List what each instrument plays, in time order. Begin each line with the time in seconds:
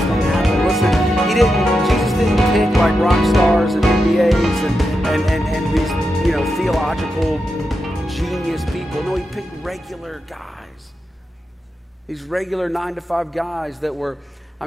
Already playing: string section C#3 F#3 G#3 A#3 D#4, clean electric guitar F#3, tine electric piano F#3 C#4 D#4 G#4 A#4
0.09 fingered electric bass G#1, horn section D#3 C#4 F#4, violin section B3 B4, muted clean electric guitar stroke
0.20 fingered electric bass F1, tine electric piano F#3 C#4 D#4 G#4 C#5, violin section C#4 C#5, muted clean electric guitar stroke, open hi-hat
0.28 violin section D#4 D#5
0.33 fingered electric bass F#1, clean electric guitar F#3 A#3 D#4 G#4, violin section F4 F5, closed hi-hat
0.44 fingered electric bass G#1, string section D#3 B3 F#4, clean electric guitar F#3 B3 D#4 G#4, tine electric piano G#3 D#4 F#4 A#4 B4, violin section F#4 F#5, kick, closed hi-hat
0.57 horn section D#3 B3 G#4
0.69 clean electric guitar F#3 B3 D#4 G#4, closed hi-hat
0.82 fingered electric bass G#2, clean electric guitar F#3 B3 D#4 G#4, horn section G#3 F#4 B4, closed hi-hat
0.93 fingered electric bass D#2, kick, snare, clap
1.06 muted clean electric guitar stroke, closed hi-hat
1.17 clean electric guitar F#3 B3 D#4 G#4, horn section C#4 A#4 C#5, closed hi-hat
1.30 muted clean electric guitar stroke, closed hi-hat
1.41 fingered electric bass C#2, horn section B3 G#4 D#5, muted clean electric guitar stroke, kick, closed hi-hat
1.54 clean electric guitar F#3 B3 D#4 G#4
1.65 clean electric guitar F#3 B3 D#4 A#4, tine electric piano G#3 D#4 F#4 A#4 B4, horn section C#4 A#4 C#5, closed hi-hat
1.78 muted clean electric guitar stroke, closed hi-hat
1.89 clean electric guitar F#3 B3 D#4 G#4, kick, snare, clap
2.02 fingered electric bass B1, muted clean electric guitar stroke
2.13 fingered electric bass F1, tine electric piano G#3 D#4 F#4 A#4 B4, muted clean electric guitar stroke, open hi-hat
2.27 fingered electric bass F#1, clean electric guitar F#3 B3 D#4 G#4, closed hi-hat
2.37 fingered electric bass G#1, clean electric guitar F#3 B3 D#4 G#4, tine electric piano G#3 D#4 F#4 B4, horn section G#3 F#4 B4, violin section F#4 F#5, kick, snare, crash
2.74 fingered electric bass G#1, clean electric guitar F#3 B3 D#4 G#4, tine electric piano G#3 D#4 F#4 B4, horn section G#3 F#4 B4, violin section F#4 F#5, kick, snare
3.10 fingered electric bass G#1, clean electric guitar F#3 B3 D#4 G#4, tine electric piano G#3 D#4 F#4 B4, horn section G#3 F#4 B4, violin section F#4 F#5, kick, snare
3.34 fingered electric bass G#1, clean electric guitar F#3 B3 D#4 G#4, tine electric piano G#3 D#4 F#4 B4, horn section G#3 F#4 B4, violin section F#4 F#5, kick, snare
3.82 fingered electric bass G#1, horn section D#3 B3 G#4, clean electric guitar F#3 B3 D#4 G#4, tine electric piano G#3 D#4 F#4 B4, violin section F#4 F#5, kick, snare, crash
4.31 fingered electric bass F#1, string section C#3 F#3 G#3 A#3 D#4, horn section D#3 C#4 A#4, tine electric piano F#3 C#4 D#4 G#4 A#4, violin section A#4 A#5, muted clean electric guitar stroke, kick, crash
4.44 clean electric guitar F#3 A#3 D#4 G#4
4.56 clean electric guitar F#3 A#3 D#4 G#4, closed hi-hat
4.68 fingered electric bass A#1, muted clean electric guitar stroke, closed hi-hat
4.80 muted clean electric guitar stroke, kick, snare, clap
4.92 fingered electric bass F#1, muted clean electric guitar stroke
5.04 fingered electric bass F#2, horn section D#3 C#4 A#4, clean electric guitar F#3 A#3 D#4 G#4, closed hi-hat
5.17 muted clean electric guitar stroke, closed hi-hat
5.28 muted clean electric guitar stroke, kick, closed hi-hat
5.41 fingered electric bass G#1, muted clean electric guitar stroke
5.52 tine electric piano F#3 C#4 D#4 G#4 A#4, closed hi-hat
5.65 fingered electric bass G#1, muted clean electric guitar stroke, closed hi-hat
5.77 fingered electric bass F#1, muted clean electric guitar stroke, kick, snare, clap
5.89 clean electric guitar F#3 A#3 D#4 G#4
6.00 fingered electric bass F1, tine electric piano F#3 C#4 D#4 G#4 A#4, muted clean electric guitar stroke, closed hi-hat
6.14 muted clean electric guitar stroke, closed hi-hat
6.24 fingered electric bass F#1, tine electric piano F#3 C#4 D#4 G#4 A4, muted clean electric guitar stroke, kick, closed hi-hat
6.32 tine electric piano A#4
6.38 clean electric guitar F#3 A#3 D#4 G#4
6.49 clean electric guitar F#3 A#3 D#4 G#4, closed hi-hat
6.62 fingered electric bass A#1, muted clean electric guitar stroke, closed hi-hat
6.74 muted clean electric guitar stroke, kick, snare, clap
6.86 fingered electric bass F#1, muted clean electric guitar stroke, closed hi-hat
6.98 fingered electric bass F#2, clean electric guitar F#3 A#3 D#4 G#4, closed hi-hat
7.11 muted clean electric guitar stroke, closed hi-hat
7.22 muted clean electric guitar stroke, kick, closed hi-hat
7.35 fingered electric bass G#1, muted clean electric guitar stroke
7.46 tine electric piano F#3 C#4 D#4 G#4 A#4, closed hi-hat
7.59 fingered electric bass G#1, muted clean electric guitar stroke, closed hi-hat
7.71 fingered electric bass F#1, muted clean electric guitar stroke, kick, snare, clap
7.84 clean electric guitar F#3 A#3 D#4 G#4
7.94 fingered electric bass C#2, tine electric piano C#3 C#4 D#4 F4 B4, string section G#3 B3 F#4, violin section G#4 G#5, muted clean electric guitar stroke, closed hi-hat
8.01 tine electric piano F#4
8.09 muted clean electric guitar stroke, closed hi-hat
8.19 horn section G#3 F#4 B4, muted clean electric guitar stroke, kick, closed hi-hat
8.33 clean electric guitar F#3 B3 C#4 G#4
8.44 clean electric guitar F#3 B3 C#4 G#4, closed hi-hat
8.57 fingered electric bass D#2, muted clean electric guitar stroke, closed hi-hat
8.68 muted clean electric guitar stroke, kick, snare, clap
8.81 fingered electric bass C#2, muted clean electric guitar stroke
8.92 fingered electric bass C#3, clean electric guitar F#3 B3 C#4 G#4, horn section G#3 F#4 B4, closed hi-hat
9.06 muted clean electric guitar stroke, closed hi-hat
9.16 muted clean electric guitar stroke, kick, closed hi-hat
9.29 fingered electric bass B2, muted clean electric guitar stroke, closed hi-hat
9.40 tine electric piano C#3 C#4 D#4 F#4 G#4, closed hi-hat
9.54 fingered electric bass B1, muted clean electric guitar stroke, closed hi-hat
9.65 fingered electric bass B1, muted clean electric guitar stroke, kick, snare, clap
9.78 clean electric guitar F#3 B3 C#4 G#4
9.88 fingered electric bass B1, string section A#2, tine electric piano C#3 C#4 D#4 F#4 B4, muted clean electric guitar stroke, closed hi-hat
10.03 muted clean electric guitar stroke, closed hi-hat
10.12 fingered electric bass C#2, tine electric piano C#3 C#4 D#4 F#4 B4, muted clean electric guitar stroke, kick, closed hi-hat
10.26 clean electric guitar F#3 B3 C#4 G#4
10.38 clean electric guitar F#3 B3 C#4 G#4, closed hi-hat
10.51 fingered electric bass G#2, muted clean electric guitar stroke, closed hi-hat
10.62 muted clean electric guitar stroke, kick, snare, clap
10.75 fingered electric bass C#2, muted clean electric guitar stroke
10.86 fingered electric bass C#3, clean electric guitar F#3 B3 C#4 G#4, open hi-hat
10.99 muted clean electric guitar stroke, closed hi-hat
11.10 violin section F#4 F#5, muted clean electric guitar stroke, kick, closed hi-hat
11.23 fingered electric bass C#2, muted clean electric guitar stroke, closed hi-hat
11.34 tine electric piano C#3 C#4 D#4 F#4 B4, clean electric guitar F#3 B3 C#4 G#4, closed hi-hat
11.47 fingered electric bass C#2, muted clean electric guitar stroke, closed hi-hat
11.59 fingered electric bass B1, muted clean electric guitar stroke, kick, snare, clap
11.72 clean electric guitar F#3 B3 C#4 G#4, closed hi-hat
11.82 fingered electric bass B1, tine electric piano C#3 C#4 D#4 F#4 B4, muted clean electric guitar stroke, closed hi-hat
11.96 muted clean electric guitar stroke, closed hi-hat